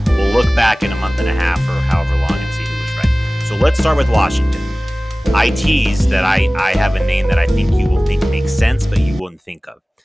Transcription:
0.06 0.63 A1 loud
0.06 0.61 E3 medium
0.06 0.61 A3 medium
0.06 0.61 B3 medium
0.06 0.62 C4 medium
0.06 0.62 G4 medium
0.06 0.78 D5 loud
0.06 kick loud
0.06 ride medium
0.43 kick medium
0.43 ride medium
0.65 muted upright bass stroke medium
0.65 ride soft
0.81 1.52 B1 medium
0.81 1.37 C5 loud
0.81 snare loud
0.81 hi-hat pedal medium
0.81 ride medium
1.04 snare soft
1.18 1.46 E3 medium
1.18 1.46 A3 medium
1.18 1.46 B3 medium
1.18 1.47 C4 medium
1.18 1.47 A4 medium
1.18 ride medium
1.40 5.23 C5 loud
1.40 ride soft
1.56 2.26 C2 medium
1.56 ride medium
1.91 kick medium
1.91 ride medium
2.29 3.00 A1 loud
2.29 snare loud
2.29 hi-hat pedal soft
2.29 ride medium
2.66 ride medium
2.88 ride soft
3.03 3.59 A1 loud
3.03 kick loud
3.03 ride medium
3.41 ride medium
3.61 muted upright bass stroke soft
3.61 kick loud
3.78 4.53 C2 medium
3.78 snare loud
3.78 hi-hat pedal medium
3.78 ride medium
4.01 snare soft
4.13 4.68 E3 medium
4.13 4.68 G3 medium
4.13 4.68 A3 medium
4.13 4.69 C4 medium
4.13 4.69 D4 medium
4.13 kick medium
4.13 ride medium
4.37 ride soft
4.53 5.23 A1 medium
4.53 ride medium
4.88 ride medium
5.11 ride soft
5.24 5.61 B1 medium
5.24 5.79 E3 medium
5.24 5.79 A3 medium
5.24 5.80 B3 medium
5.24 5.80 C4 medium
5.24 5.80 A4 medium
5.24 snare medium
5.24 hi-hat pedal medium
5.24 ride medium
5.49 snare medium
5.62 5.98 G1 loud
5.62 snare medium
5.62 ride medium
5.85 snare medium
5.85 ride soft
6.00 6.56 A1 medium
6.00 6.52 C3 soft
6.00 6.52 G3 soft
6.00 6.52 B3 medium
6.00 kick loud
6.00 crash medium
6.00 ride medium
6.37 6.72 B4 medium
6.37 kick medium
6.59 muted upright bass stroke soft
6.59 ride medium
6.74 7.44 G1 medium
6.74 7.00 E5 loud
6.74 snare loud
6.74 hi-hat pedal soft
6.74 ride medium
7.00 7.25 C5 medium
7.24 7.49 B4 medium
7.32 kick medium
7.32 ride medium
7.47 8.18 F#1 loud
7.47 8.55 E3 medium
7.47 8.55 G#3 medium
7.47 8.55 A#3 medium
7.47 7.54 A#4 medium
7.47 ride medium
7.69 7.98 F#4 medium
7.69 kick medium
7.86 kick medium
7.96 8.22 G#4 medium
8.06 ride medium
8.21 8.60 C#2 medium
8.21 8.92 A#4 medium
8.21 snare loud
8.21 hi-hat pedal soft
8.21 ride medium
8.45 snare soft
8.59 8.94 G#1 medium
8.59 kick medium
8.81 snare soft
8.81 ride medium
8.95 9.20 B1 loud
8.95 9.20 D3 soft
8.95 9.20 F3 soft
8.95 9.20 A3 medium
8.95 kick loud
8.95 ride medium

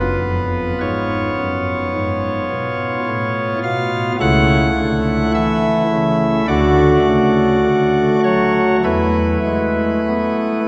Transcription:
0.00 0.17 F#1 medium
0.00 0.17 F#2 medium
0.00 4.16 B3 medium
0.00 4.16 F4 medium
0.00 0.78 B4 loud
0.24 0.73 F2 medium
0.81 1.30 G#2 medium
0.81 3.59 C#5 loud
1.38 1.86 F#2 medium
1.94 2.42 G#2 medium
2.51 2.98 B2 medium
3.07 3.55 A2 medium
3.63 4.12 B2 medium
3.63 4.12 F5 loud
4.20 4.69 C#2 medium
4.20 4.69 C#3 loud
4.20 6.45 A3 medium
4.20 6.45 E4 medium
4.20 5.32 F#5 loud
4.77 5.26 D3 medium
5.34 5.83 E3 loud
5.34 6.46 E5 loud
5.91 6.40 C#3 medium
6.47 6.97 D2 medium
6.47 6.98 D3 medium
6.47 8.81 A3 medium
6.47 8.81 F#4 medium
6.47 8.20 D5 loud
7.06 7.56 C#3 medium
7.65 8.16 D3 medium
8.24 8.76 F#3 medium
8.24 8.76 C#5 loud
8.84 9.38 E2 medium
8.84 9.37 E3 medium
8.84 10.67 A3 medium
8.84 10.67 E4 medium
8.84 10.67 B4 medium
9.46 9.99 G#3 medium
10.08 10.60 B3 medium

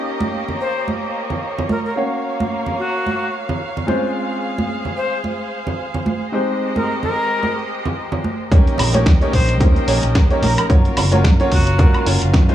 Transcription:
0.00 1.94 A#3 medium
0.00 1.95 A#3 medium
0.00 1.94 C#4 medium
0.00 1.94 D#4 medium
0.00 1.93 G4 medium
0.00 1.95 G4 medium
0.00 1.95 C#5 medium
0.00 3.84 C#5 medium
0.00 1.93 D#5 medium
0.21 high conga medium
0.48 low conga medium
0.61 0.82 C5 medium
0.88 high conga medium
1.30 low conga medium
1.58 low conga medium
1.69 1.80 A#4 medium
1.69 high conga medium
1.85 1.93 A#4 medium
1.96 3.85 A#3 medium
1.96 3.86 A#3 medium
1.96 3.85 C#4 medium
1.96 3.85 F#4 medium
1.96 3.86 C#5 medium
1.96 3.85 F5 medium
1.96 6.30 F5 medium
2.40 high conga medium
2.66 low conga medium
2.79 3.33 F#4 medium
3.06 high conga medium
3.49 low conga medium
3.77 low conga medium
3.87 6.30 G#3 medium
3.87 6.30 C4 medium
3.87 6.30 C#4 medium
3.87 6.31 F4 medium
3.87 6.31 G#4 medium
3.87 8.48 C5 medium
3.87 6.31 C5 medium
3.87 high conga medium
4.58 high conga medium
4.85 low conga medium
4.97 5.18 C5 medium
5.24 high conga medium
5.67 low conga medium
5.94 low conga medium
6.06 high conga medium
6.32 8.48 G#3 medium
6.32 8.50 G#3 medium
6.32 8.49 C4 medium
6.32 8.49 D#4 medium
6.32 8.49 G4 medium
6.32 8.50 G4 medium
6.32 8.49 C5 medium
6.32 8.50 D#5 medium
6.76 6.96 A#4 medium
6.76 high conga medium
7.03 7.58 A#4 medium
7.03 low conga medium
7.43 high conga medium
7.86 low conga medium
8.12 low conga medium
8.24 high conga medium
8.51 8.64 D#2 loud
8.51 8.90 A#3 medium
8.51 8.90 C#4 medium
8.51 8.91 D#4 medium
8.51 8.91 G4 medium
8.51 12.54 A#4 medium
8.51 8.91 C#5 medium
8.51 10.68 D#5 medium
8.51 10.68 G5 medium
8.51 kick loud
8.51 closed hi-hat medium
8.67 closed hi-hat soft
8.78 9.02 A#1 medium
8.78 open hi-hat loud
8.78 low conga medium
8.78 high woodblock medium
8.94 9.03 A#3 medium
8.94 9.03 C#4 medium
8.94 9.03 D#4 medium
8.94 9.03 G4 medium
8.94 9.04 C#5 loud
8.94 closed hi-hat medium
8.94 high conga medium
9.06 9.19 D#2 loud
9.06 kick loud
9.06 snare loud
9.06 closed hi-hat medium
9.21 9.58 A#3 medium
9.21 9.58 C#4 medium
9.21 9.58 D#4 medium
9.21 9.58 G4 medium
9.21 9.58 C#5 loud
9.21 closed hi-hat soft
9.33 9.60 A#1 medium
9.33 9.55 C5 medium
9.33 kick medium
9.33 open hi-hat loud
9.49 closed hi-hat medium
9.60 9.74 D#2 medium
9.60 9.85 A#3 loud
9.60 9.85 C#4 medium
9.60 9.85 D#4 medium
9.60 9.85 G4 medium
9.60 9.85 C5 loud
9.60 kick loud
9.60 closed hi-hat medium
9.60 high conga medium
9.76 closed hi-hat soft
9.87 10.01 A#1 loud
9.87 10.27 A#3 medium
9.87 10.27 C#4 medium
9.87 10.27 D#4 medium
9.87 10.27 G4 medium
9.87 10.27 C#5 medium
9.87 open hi-hat loud
10.03 10.13 A#1 loud
10.03 closed hi-hat medium
10.15 10.28 D#2 loud
10.15 kick loud
10.15 snare loud
10.15 closed hi-hat medium
10.30 10.67 A#3 medium
10.30 10.67 C#4 medium
10.30 10.67 D#4 medium
10.30 10.67 G4 medium
10.30 10.67 C#5 loud
10.30 closed hi-hat soft
10.42 10.55 A#1 medium
10.42 10.52 A#4 medium
10.42 open hi-hat medium
10.42 high conga loud
10.58 10.66 A#4 medium
10.58 closed hi-hat medium
10.58 high woodblock medium
10.69 10.83 F#2 loud
10.69 11.08 A#3 medium
10.69 11.08 C#4 medium
10.69 11.09 F4 medium
10.69 11.09 F#4 medium
10.69 11.09 C#5 medium
10.69 12.54 F5 medium
10.69 kick loud
10.69 closed hi-hat medium
10.85 closed hi-hat soft
10.97 11.21 F#1 medium
10.97 open hi-hat loud
10.97 low conga loud
10.97 high woodblock medium
11.12 11.21 A#3 loud
11.12 11.21 C#4 medium
11.12 11.21 F4 medium
11.12 11.22 F#4 medium
11.12 11.22 C#5 loud
11.12 closed hi-hat medium
11.12 high conga medium
11.24 11.37 F#2 loud
11.24 kick loud
11.24 snare loud
11.24 closed hi-hat medium
11.40 11.76 A#3 medium
11.40 11.76 C#4 medium
11.40 11.76 F4 medium
11.40 11.76 F#4 medium
11.40 11.77 C#5 loud
11.40 closed hi-hat soft
11.52 11.81 F#1 medium
11.52 12.06 F#4 medium
11.52 kick medium
11.52 open hi-hat loud
11.67 closed hi-hat medium
11.78 11.92 F#2 loud
11.78 12.03 A#3 medium
11.78 12.03 C#4 medium
11.78 12.03 F4 medium
11.78 12.03 F#4 medium
11.78 12.04 A#4 loud
11.78 kick loud
11.78 closed hi-hat medium
11.78 high conga medium
11.94 closed hi-hat soft
11.94 high woodblock medium
12.06 12.19 F#1 loud
12.06 12.45 A#3 medium
12.06 12.45 C#4 medium
12.06 12.45 F4 medium
12.06 12.45 F#4 medium
12.06 12.46 C#5 medium
12.06 open hi-hat loud
12.22 12.32 F#1 loud
12.22 closed hi-hat soft
12.34 12.46 F#2 loud
12.34 kick loud
12.34 snare loud
12.34 closed hi-hat medium
12.49 12.54 G#3 medium
12.49 12.54 C4 medium
12.49 12.54 C#4 medium
12.49 12.54 F4 medium
12.49 12.54 C5 loud
12.49 closed hi-hat soft

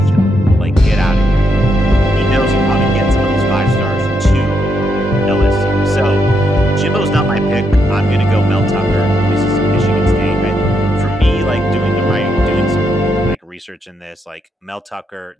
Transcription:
0.00 0.42 F3 medium
0.00 0.42 A3 medium
0.00 0.43 C4 medium
0.00 0.43 F4 medium
0.00 0.43 A4 medium
0.00 0.52 C5 medium
0.06 0.11 G2 medium
0.12 0.18 G2 medium
0.17 0.29 G1 soft
0.17 0.26 G1 medium
0.17 0.26 G2 soft
0.17 0.26 G2 medium
0.17 0.26 A3 medium
0.17 0.27 F4 soft
0.17 taiko high medium
0.27 0.33 G2 medium
0.35 0.40 G2 medium
0.41 0.47 G2 medium
0.47 0.59 G1 medium
0.47 0.55 G1 soft
0.47 0.55 G2 soft
0.47 0.56 G2 loud
0.47 0.55 A3 medium
0.47 0.57 C4 medium
0.47 taiko low loud
0.57 0.63 G2 medium
0.65 0.72 G2 loud
0.75 4.21 G1 medium
0.75 4.21 G2 medium
0.75 4.20 E3 medium
0.75 4.20 G3 medium
0.75 4.20 C4 medium
0.75 4.21 C4 medium
0.75 4.21 G4 medium
0.75 5.13 C5 medium
0.75 4.20 E5 medium
0.75 concert bass drum medium
0.75 taiko loud
0.75 crash medium
1.63 taiko mid medium
1.92 taiko medium
2.80 taiko mid medium
3.09 taiko medium
3.67 taiko mid medium
4.23 7.69 G1 medium
4.23 7.69 G2 medium
4.23 7.68 D3 medium
4.23 7.68 G3 medium
4.23 7.69 D4 medium
4.23 7.69 G4 medium
4.23 7.70 G4 medium
4.23 7.69 B4 medium
4.23 7.73 D5 medium
4.23 taiko medium
5.12 7.45 B4 medium
5.12 taiko mid medium
5.41 taiko medium
6.28 taiko mid medium
6.57 taiko medium
7.15 taiko mid medium
7.72 11.17 G1 medium
7.72 11.05 G1 medium
7.72 11.18 G2 medium
7.72 11.05 F3 medium
7.72 11.05 A3 medium
7.72 11.17 D4 medium
7.72 11.04 D4 medium
7.72 11.04 F4 medium
7.72 11.23 A4 medium
7.72 11.17 A4 medium
7.72 11.18 F5 medium
7.72 taiko medium
8.60 taiko mid soft
8.89 taiko medium
9.76 taiko mid soft
10.05 taiko medium
10.64 taiko mid medium
11.21 13.35 G1 medium
11.21 13.35 G2 medium
11.21 13.35 F3 medium
11.21 13.35 A3 medium
11.21 13.35 C4 medium
11.21 13.35 F4 medium
11.21 13.35 A4 medium
11.21 13.35 C5 medium
11.21 13.35 F5 medium
11.21 taiko medium
12.09 taiko mid soft
12.38 taiko medium
13.25 taiko mid soft

